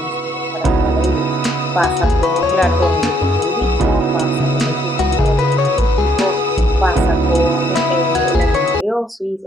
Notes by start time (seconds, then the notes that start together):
Already playing: C#3 B3 D#4 E4 F#4 B4 F#5 C#6 E6
0.64 C#2 C#3 B3 D#4 E4 F#4 B4 F#5 B5 D#6 E6, kick, closed hi-hat
1.04 closed hi-hat
1.44 snare, closed hi-hat
1.83 D#2 F#4, closed hi-hat
1.97 closed hi-hat
2.03 D#2 G#4, kick
2.10 closed hi-hat
2.23 B4 C#6, closed hi-hat
2.36 closed hi-hat
2.43 E2 C#5
2.49 closed hi-hat
2.62 E2 B4, closed hi-hat
2.82 G#4
3.02 F#2, snare, closed hi-hat
3.22 F#2
3.42 closed hi-hat
3.61 B1
3.80 C#2 C#3 B3 D#4 E4 F#4, kick, closed hi-hat
4.19 C#3, closed hi-hat
4.40 C#3
4.60 snare, closed hi-hat
4.99 C#2 F#4, closed hi-hat
5.12 closed hi-hat
5.19 C#3 G#4, kick
5.26 closed hi-hat
5.39 B4, closed hi-hat
5.52 closed hi-hat
5.58 C#5
5.65 closed hi-hat
5.78 C#2 B4, kick, closed hi-hat
5.98 C#2 G#4
6.19 snare, closed hi-hat
6.57 B1, kick, closed hi-hat
6.95 C#2 C#3 B3 D#4 E4 F#4, kick, closed hi-hat
7.35 closed hi-hat
7.75 E4, snare, closed hi-hat
8.15 D#2 F#4 G#6, closed hi-hat
8.28 closed hi-hat
8.35 D#2 G#4, kick
8.40 B6, closed hi-hat
8.54 C#5, closed hi-hat
8.68 closed hi-hat
8.74 E2 G#4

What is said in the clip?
dicen que es para toda la vida. Pasa con, con el hipotiroidismo, pasa con el síndrome de ovario poliquístico, pasa con eh, la endometriosis,